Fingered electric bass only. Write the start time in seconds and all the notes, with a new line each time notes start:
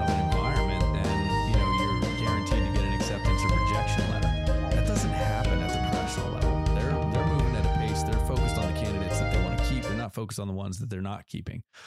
Already playing: D#2
0.32 A#1
0.81 D#2
1.29 G#1
1.54 A#1
1.90 A#1
2.27 F2
2.76 A#1
3.25 G1
3.49 G#1
3.86 G#1
4.23 D#2
4.71 G#1
5.20 G#1
5.45 B1
5.80 B1
6.17 F#1
6.42 D#2
6.67 D#2
7.15 D2
7.39 D#2
7.75 D#2
8.13 D#2
8.37 D#2
9.10 G#1
9.34 A#1